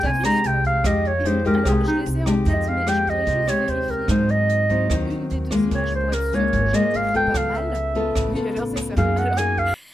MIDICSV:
0, 0, Header, 1, 5, 480
1, 0, Start_track
1, 0, Key_signature, -4, "minor"
1, 0, Tempo, 406229
1, 996, Time_signature, 4, 2, 24, 8
1, 11510, End_track
2, 0, Start_track
2, 0, Title_t, "Clarinet"
2, 0, Program_c, 0, 71
2, 71, Note_on_c, 0, 80, 90
2, 289, Note_off_c, 0, 80, 0
2, 296, Note_on_c, 0, 82, 112
2, 548, Note_on_c, 0, 79, 95
2, 566, Note_off_c, 0, 82, 0
2, 772, Note_off_c, 0, 79, 0
2, 785, Note_on_c, 0, 77, 101
2, 1025, Note_on_c, 0, 75, 84
2, 1043, Note_off_c, 0, 77, 0
2, 1265, Note_on_c, 0, 73, 85
2, 1282, Note_off_c, 0, 75, 0
2, 1502, Note_on_c, 0, 72, 77
2, 1519, Note_off_c, 0, 73, 0
2, 1729, Note_off_c, 0, 72, 0
2, 1737, Note_on_c, 0, 70, 90
2, 1991, Note_on_c, 0, 68, 81
2, 2009, Note_off_c, 0, 70, 0
2, 2210, Note_off_c, 0, 68, 0
2, 2217, Note_on_c, 0, 63, 98
2, 2355, Note_off_c, 0, 63, 0
2, 2937, Note_on_c, 0, 75, 80
2, 3171, Note_on_c, 0, 77, 89
2, 3188, Note_off_c, 0, 75, 0
2, 3410, Note_on_c, 0, 79, 93
2, 3428, Note_off_c, 0, 77, 0
2, 3658, Note_on_c, 0, 75, 97
2, 3676, Note_off_c, 0, 79, 0
2, 4128, Note_on_c, 0, 73, 92
2, 4146, Note_off_c, 0, 75, 0
2, 4374, Note_on_c, 0, 72, 82
2, 4392, Note_off_c, 0, 73, 0
2, 4615, Note_on_c, 0, 70, 79
2, 4633, Note_off_c, 0, 72, 0
2, 4839, Note_off_c, 0, 70, 0
2, 4846, Note_on_c, 0, 72, 78
2, 5090, Note_on_c, 0, 75, 93
2, 5108, Note_off_c, 0, 72, 0
2, 6044, Note_off_c, 0, 75, 0
2, 6791, Note_on_c, 0, 73, 74
2, 6999, Note_off_c, 0, 73, 0
2, 7033, Note_on_c, 0, 72, 82
2, 7255, Note_on_c, 0, 70, 81
2, 7273, Note_off_c, 0, 72, 0
2, 7502, Note_on_c, 0, 73, 92
2, 7519, Note_off_c, 0, 70, 0
2, 7973, Note_on_c, 0, 75, 95
2, 7990, Note_off_c, 0, 73, 0
2, 8225, Note_on_c, 0, 77, 95
2, 8243, Note_off_c, 0, 75, 0
2, 8451, Note_off_c, 0, 77, 0
2, 8460, Note_on_c, 0, 79, 104
2, 8712, Note_on_c, 0, 77, 90
2, 8730, Note_off_c, 0, 79, 0
2, 8938, Note_on_c, 0, 76, 90
2, 8955, Note_off_c, 0, 77, 0
2, 9887, Note_off_c, 0, 76, 0
2, 10607, Note_on_c, 0, 77, 86
2, 10851, Note_on_c, 0, 78, 87
2, 10869, Note_off_c, 0, 77, 0
2, 11079, Note_on_c, 0, 80, 94
2, 11097, Note_off_c, 0, 78, 0
2, 11324, Note_on_c, 0, 77, 98
2, 11342, Note_off_c, 0, 80, 0
2, 11510, Note_off_c, 0, 77, 0
2, 11510, End_track
3, 0, Start_track
3, 0, Title_t, "Nylon-string guitar"
3, 0, Program_c, 1, 24
3, 43, Note_on_c, 1, 48, 59
3, 283, Note_on_c, 1, 56, 62
3, 288, Note_on_c, 1, 63, 63
3, 293, Note_on_c, 1, 67, 67
3, 962, Note_off_c, 1, 56, 0
3, 963, Note_off_c, 1, 63, 0
3, 966, Note_off_c, 1, 67, 0
3, 975, Note_off_c, 1, 48, 0
3, 1001, Note_on_c, 1, 53, 56
3, 1005, Note_on_c, 1, 56, 57
3, 1009, Note_on_c, 1, 63, 53
3, 1013, Note_on_c, 1, 67, 66
3, 1309, Note_off_c, 1, 56, 0
3, 1309, Note_off_c, 1, 63, 0
3, 1313, Note_off_c, 1, 67, 0
3, 1473, Note_on_c, 1, 56, 57
3, 1478, Note_on_c, 1, 63, 59
3, 1482, Note_on_c, 1, 67, 60
3, 1676, Note_off_c, 1, 56, 0
3, 1679, Note_off_c, 1, 63, 0
3, 1680, Note_off_c, 1, 67, 0
3, 1712, Note_on_c, 1, 56, 66
3, 1722, Note_on_c, 1, 63, 67
3, 1723, Note_on_c, 1, 67, 74
3, 1917, Note_off_c, 1, 56, 0
3, 1919, Note_off_c, 1, 63, 0
3, 1921, Note_off_c, 1, 67, 0
3, 1935, Note_off_c, 1, 53, 0
3, 1953, Note_on_c, 1, 56, 51
3, 1954, Note_on_c, 1, 48, 58
3, 1958, Note_on_c, 1, 63, 57
3, 1964, Note_on_c, 1, 67, 61
3, 2431, Note_off_c, 1, 56, 0
3, 2434, Note_off_c, 1, 63, 0
3, 2436, Note_off_c, 1, 67, 0
3, 2673, Note_on_c, 1, 56, 61
3, 2680, Note_on_c, 1, 63, 65
3, 2685, Note_on_c, 1, 67, 67
3, 2891, Note_off_c, 1, 48, 0
3, 2907, Note_on_c, 1, 53, 54
3, 3357, Note_off_c, 1, 56, 0
3, 3359, Note_off_c, 1, 63, 0
3, 3359, Note_off_c, 1, 67, 0
3, 3394, Note_on_c, 1, 56, 50
3, 3400, Note_on_c, 1, 63, 53
3, 3406, Note_on_c, 1, 67, 54
3, 3848, Note_off_c, 1, 53, 0
3, 3864, Note_on_c, 1, 48, 53
3, 4077, Note_off_c, 1, 56, 0
3, 4080, Note_off_c, 1, 63, 0
3, 4083, Note_off_c, 1, 67, 0
3, 4117, Note_on_c, 1, 56, 61
3, 4120, Note_on_c, 1, 63, 56
3, 4126, Note_on_c, 1, 67, 60
3, 4799, Note_off_c, 1, 56, 0
3, 4799, Note_off_c, 1, 63, 0
3, 4803, Note_off_c, 1, 67, 0
3, 4807, Note_off_c, 1, 48, 0
3, 4824, Note_on_c, 1, 44, 56
3, 4832, Note_on_c, 1, 54, 53
3, 4833, Note_on_c, 1, 60, 51
3, 4843, Note_on_c, 1, 63, 65
3, 5515, Note_off_c, 1, 54, 0
3, 5517, Note_off_c, 1, 60, 0
3, 5519, Note_off_c, 1, 63, 0
3, 5545, Note_on_c, 1, 54, 61
3, 5555, Note_on_c, 1, 60, 64
3, 5559, Note_on_c, 1, 63, 62
3, 5754, Note_off_c, 1, 54, 0
3, 5756, Note_off_c, 1, 60, 0
3, 5760, Note_off_c, 1, 63, 0
3, 5767, Note_off_c, 1, 44, 0
3, 5791, Note_on_c, 1, 51, 54
3, 5799, Note_on_c, 1, 54, 52
3, 5800, Note_on_c, 1, 60, 58
3, 5808, Note_on_c, 1, 63, 62
3, 6478, Note_off_c, 1, 54, 0
3, 6481, Note_off_c, 1, 60, 0
3, 6482, Note_off_c, 1, 63, 0
3, 6513, Note_on_c, 1, 56, 62
3, 6519, Note_on_c, 1, 58, 64
3, 6522, Note_on_c, 1, 65, 58
3, 6732, Note_off_c, 1, 51, 0
3, 6761, Note_on_c, 1, 49, 56
3, 7197, Note_off_c, 1, 56, 0
3, 7199, Note_off_c, 1, 58, 0
3, 7202, Note_off_c, 1, 65, 0
3, 7482, Note_on_c, 1, 56, 67
3, 7488, Note_on_c, 1, 58, 66
3, 7491, Note_on_c, 1, 65, 70
3, 7695, Note_off_c, 1, 49, 0
3, 7717, Note_on_c, 1, 44, 56
3, 7922, Note_off_c, 1, 56, 0
3, 7925, Note_off_c, 1, 58, 0
3, 7925, Note_off_c, 1, 65, 0
3, 7953, Note_on_c, 1, 56, 64
3, 7959, Note_on_c, 1, 58, 63
3, 7964, Note_on_c, 1, 65, 65
3, 8397, Note_off_c, 1, 56, 0
3, 8400, Note_off_c, 1, 58, 0
3, 8402, Note_off_c, 1, 65, 0
3, 8435, Note_on_c, 1, 59, 55
3, 8443, Note_on_c, 1, 65, 57
3, 8449, Note_on_c, 1, 69, 60
3, 8653, Note_off_c, 1, 44, 0
3, 8677, Note_on_c, 1, 49, 52
3, 9358, Note_off_c, 1, 59, 0
3, 9362, Note_off_c, 1, 65, 0
3, 9363, Note_off_c, 1, 69, 0
3, 9402, Note_on_c, 1, 59, 67
3, 9407, Note_on_c, 1, 65, 62
3, 9411, Note_on_c, 1, 69, 66
3, 9613, Note_off_c, 1, 49, 0
3, 9635, Note_on_c, 1, 49, 55
3, 9841, Note_off_c, 1, 59, 0
3, 9844, Note_off_c, 1, 65, 0
3, 9845, Note_off_c, 1, 69, 0
3, 9870, Note_on_c, 1, 59, 58
3, 9877, Note_on_c, 1, 65, 57
3, 9883, Note_on_c, 1, 69, 61
3, 10554, Note_off_c, 1, 59, 0
3, 10558, Note_off_c, 1, 65, 0
3, 10561, Note_off_c, 1, 69, 0
3, 10571, Note_off_c, 1, 49, 0
3, 10598, Note_on_c, 1, 54, 54
3, 10601, Note_on_c, 1, 58, 54
3, 10603, Note_on_c, 1, 63, 52
3, 10608, Note_on_c, 1, 68, 54
3, 10906, Note_off_c, 1, 58, 0
3, 10909, Note_off_c, 1, 63, 0
3, 10910, Note_off_c, 1, 68, 0
3, 11074, Note_on_c, 1, 58, 58
3, 11081, Note_on_c, 1, 63, 55
3, 11088, Note_on_c, 1, 68, 53
3, 11510, Note_off_c, 1, 54, 0
3, 11510, Note_off_c, 1, 58, 0
3, 11510, Note_off_c, 1, 63, 0
3, 11510, Note_off_c, 1, 68, 0
3, 11510, End_track
4, 0, Start_track
4, 0, Title_t, "Upright bass"
4, 0, Program_c, 2, 32
4, 42, Note_on_c, 2, 36, 101
4, 262, Note_off_c, 2, 36, 0
4, 527, Note_on_c, 2, 36, 90
4, 968, Note_off_c, 2, 36, 0
4, 996, Note_on_c, 2, 41, 103
4, 1909, Note_off_c, 2, 41, 0
4, 1957, Note_on_c, 2, 36, 104
4, 2180, Note_off_c, 2, 36, 0
4, 2436, Note_on_c, 2, 36, 93
4, 2883, Note_off_c, 2, 36, 0
4, 2908, Note_on_c, 2, 41, 104
4, 3825, Note_off_c, 2, 41, 0
4, 3865, Note_on_c, 2, 36, 97
4, 4094, Note_off_c, 2, 36, 0
4, 4344, Note_on_c, 2, 39, 84
4, 4797, Note_off_c, 2, 39, 0
4, 4824, Note_on_c, 2, 44, 101
4, 5744, Note_off_c, 2, 44, 0
4, 5790, Note_on_c, 2, 39, 101
4, 6017, Note_off_c, 2, 39, 0
4, 6275, Note_on_c, 2, 39, 88
4, 6723, Note_off_c, 2, 39, 0
4, 6750, Note_on_c, 2, 37, 106
4, 7667, Note_off_c, 2, 37, 0
4, 7717, Note_on_c, 2, 32, 106
4, 7941, Note_off_c, 2, 32, 0
4, 8205, Note_on_c, 2, 32, 79
4, 8648, Note_off_c, 2, 32, 0
4, 8675, Note_on_c, 2, 37, 102
4, 9589, Note_off_c, 2, 37, 0
4, 9634, Note_on_c, 2, 33, 96
4, 9858, Note_off_c, 2, 33, 0
4, 10116, Note_on_c, 2, 33, 82
4, 10562, Note_off_c, 2, 33, 0
4, 10596, Note_on_c, 2, 42, 105
4, 11507, Note_off_c, 2, 42, 0
4, 11510, End_track
5, 0, Start_track
5, 0, Title_t, "Drums"
5, 38, Note_on_c, 9, 36, 55
5, 40, Note_on_c, 9, 42, 42
5, 156, Note_off_c, 9, 36, 0
5, 158, Note_off_c, 9, 42, 0
5, 279, Note_on_c, 9, 37, 59
5, 279, Note_on_c, 9, 42, 26
5, 397, Note_off_c, 9, 37, 0
5, 397, Note_off_c, 9, 42, 0
5, 519, Note_on_c, 9, 42, 46
5, 637, Note_off_c, 9, 42, 0
5, 757, Note_on_c, 9, 36, 24
5, 760, Note_on_c, 9, 42, 30
5, 875, Note_off_c, 9, 36, 0
5, 878, Note_off_c, 9, 42, 0
5, 996, Note_on_c, 9, 37, 55
5, 996, Note_on_c, 9, 42, 44
5, 997, Note_on_c, 9, 36, 59
5, 1114, Note_off_c, 9, 37, 0
5, 1114, Note_off_c, 9, 42, 0
5, 1115, Note_off_c, 9, 36, 0
5, 1241, Note_on_c, 9, 42, 29
5, 1359, Note_off_c, 9, 42, 0
5, 1481, Note_on_c, 9, 42, 43
5, 1599, Note_off_c, 9, 42, 0
5, 1716, Note_on_c, 9, 36, 24
5, 1721, Note_on_c, 9, 42, 29
5, 1835, Note_off_c, 9, 36, 0
5, 1840, Note_off_c, 9, 42, 0
5, 1955, Note_on_c, 9, 36, 56
5, 1955, Note_on_c, 9, 37, 54
5, 1955, Note_on_c, 9, 42, 42
5, 2073, Note_off_c, 9, 36, 0
5, 2073, Note_off_c, 9, 37, 0
5, 2073, Note_off_c, 9, 42, 0
5, 2198, Note_on_c, 9, 42, 25
5, 2316, Note_off_c, 9, 42, 0
5, 2432, Note_on_c, 9, 42, 44
5, 2551, Note_off_c, 9, 42, 0
5, 2670, Note_on_c, 9, 36, 25
5, 2672, Note_on_c, 9, 37, 58
5, 2672, Note_on_c, 9, 42, 28
5, 2788, Note_off_c, 9, 36, 0
5, 2790, Note_off_c, 9, 37, 0
5, 2790, Note_off_c, 9, 42, 0
5, 2909, Note_on_c, 9, 36, 54
5, 2909, Note_on_c, 9, 42, 39
5, 3027, Note_off_c, 9, 36, 0
5, 3027, Note_off_c, 9, 42, 0
5, 3153, Note_on_c, 9, 42, 25
5, 3271, Note_off_c, 9, 42, 0
5, 3389, Note_on_c, 9, 37, 53
5, 3389, Note_on_c, 9, 42, 37
5, 3507, Note_off_c, 9, 37, 0
5, 3507, Note_off_c, 9, 42, 0
5, 3625, Note_on_c, 9, 36, 24
5, 3628, Note_on_c, 9, 42, 26
5, 3744, Note_off_c, 9, 36, 0
5, 3746, Note_off_c, 9, 42, 0
5, 3861, Note_on_c, 9, 42, 38
5, 3864, Note_on_c, 9, 36, 54
5, 3979, Note_off_c, 9, 42, 0
5, 3982, Note_off_c, 9, 36, 0
5, 4106, Note_on_c, 9, 37, 56
5, 4106, Note_on_c, 9, 42, 26
5, 4224, Note_off_c, 9, 37, 0
5, 4224, Note_off_c, 9, 42, 0
5, 4343, Note_on_c, 9, 42, 42
5, 4461, Note_off_c, 9, 42, 0
5, 4585, Note_on_c, 9, 36, 21
5, 4585, Note_on_c, 9, 42, 26
5, 4703, Note_off_c, 9, 36, 0
5, 4703, Note_off_c, 9, 42, 0
5, 4822, Note_on_c, 9, 37, 54
5, 4822, Note_on_c, 9, 42, 39
5, 4824, Note_on_c, 9, 36, 55
5, 4940, Note_off_c, 9, 37, 0
5, 4940, Note_off_c, 9, 42, 0
5, 4942, Note_off_c, 9, 36, 0
5, 5066, Note_on_c, 9, 42, 27
5, 5184, Note_off_c, 9, 42, 0
5, 5308, Note_on_c, 9, 42, 42
5, 5426, Note_off_c, 9, 42, 0
5, 5549, Note_on_c, 9, 36, 23
5, 5549, Note_on_c, 9, 42, 26
5, 5667, Note_off_c, 9, 36, 0
5, 5667, Note_off_c, 9, 42, 0
5, 5787, Note_on_c, 9, 37, 55
5, 5787, Note_on_c, 9, 42, 38
5, 5789, Note_on_c, 9, 36, 50
5, 5905, Note_off_c, 9, 37, 0
5, 5905, Note_off_c, 9, 42, 0
5, 5907, Note_off_c, 9, 36, 0
5, 6028, Note_on_c, 9, 42, 25
5, 6146, Note_off_c, 9, 42, 0
5, 6268, Note_on_c, 9, 42, 39
5, 6386, Note_off_c, 9, 42, 0
5, 6509, Note_on_c, 9, 37, 55
5, 6509, Note_on_c, 9, 42, 27
5, 6511, Note_on_c, 9, 36, 24
5, 6627, Note_off_c, 9, 37, 0
5, 6627, Note_off_c, 9, 42, 0
5, 6629, Note_off_c, 9, 36, 0
5, 6746, Note_on_c, 9, 42, 38
5, 6752, Note_on_c, 9, 36, 55
5, 6864, Note_off_c, 9, 42, 0
5, 6871, Note_off_c, 9, 36, 0
5, 6991, Note_on_c, 9, 42, 26
5, 7109, Note_off_c, 9, 42, 0
5, 7233, Note_on_c, 9, 37, 56
5, 7233, Note_on_c, 9, 42, 40
5, 7351, Note_off_c, 9, 37, 0
5, 7351, Note_off_c, 9, 42, 0
5, 7474, Note_on_c, 9, 42, 25
5, 7475, Note_on_c, 9, 36, 23
5, 7592, Note_off_c, 9, 42, 0
5, 7593, Note_off_c, 9, 36, 0
5, 7714, Note_on_c, 9, 42, 37
5, 7716, Note_on_c, 9, 36, 49
5, 7832, Note_off_c, 9, 42, 0
5, 7834, Note_off_c, 9, 36, 0
5, 7954, Note_on_c, 9, 37, 52
5, 7954, Note_on_c, 9, 42, 25
5, 8073, Note_off_c, 9, 37, 0
5, 8073, Note_off_c, 9, 42, 0
5, 8196, Note_on_c, 9, 42, 42
5, 8314, Note_off_c, 9, 42, 0
5, 8436, Note_on_c, 9, 36, 23
5, 8438, Note_on_c, 9, 42, 26
5, 8555, Note_off_c, 9, 36, 0
5, 8557, Note_off_c, 9, 42, 0
5, 8677, Note_on_c, 9, 36, 59
5, 8677, Note_on_c, 9, 37, 56
5, 8677, Note_on_c, 9, 42, 41
5, 8795, Note_off_c, 9, 36, 0
5, 8795, Note_off_c, 9, 37, 0
5, 8795, Note_off_c, 9, 42, 0
5, 8916, Note_on_c, 9, 42, 28
5, 9034, Note_off_c, 9, 42, 0
5, 9151, Note_on_c, 9, 42, 40
5, 9269, Note_off_c, 9, 42, 0
5, 9393, Note_on_c, 9, 42, 26
5, 9395, Note_on_c, 9, 36, 24
5, 9511, Note_off_c, 9, 42, 0
5, 9514, Note_off_c, 9, 36, 0
5, 9635, Note_on_c, 9, 37, 53
5, 9635, Note_on_c, 9, 42, 39
5, 9636, Note_on_c, 9, 36, 53
5, 9753, Note_off_c, 9, 37, 0
5, 9753, Note_off_c, 9, 42, 0
5, 9754, Note_off_c, 9, 36, 0
5, 9875, Note_on_c, 9, 42, 26
5, 9994, Note_off_c, 9, 42, 0
5, 10114, Note_on_c, 9, 42, 39
5, 10233, Note_off_c, 9, 42, 0
5, 10351, Note_on_c, 9, 37, 59
5, 10351, Note_on_c, 9, 42, 25
5, 10354, Note_on_c, 9, 36, 23
5, 10469, Note_off_c, 9, 37, 0
5, 10469, Note_off_c, 9, 42, 0
5, 10472, Note_off_c, 9, 36, 0
5, 10594, Note_on_c, 9, 36, 53
5, 10594, Note_on_c, 9, 42, 39
5, 10712, Note_off_c, 9, 36, 0
5, 10712, Note_off_c, 9, 42, 0
5, 10836, Note_on_c, 9, 42, 27
5, 10954, Note_off_c, 9, 42, 0
5, 11069, Note_on_c, 9, 37, 54
5, 11069, Note_on_c, 9, 42, 41
5, 11187, Note_off_c, 9, 37, 0
5, 11187, Note_off_c, 9, 42, 0
5, 11312, Note_on_c, 9, 42, 25
5, 11313, Note_on_c, 9, 36, 24
5, 11430, Note_off_c, 9, 42, 0
5, 11431, Note_off_c, 9, 36, 0
5, 11510, End_track
0, 0, End_of_file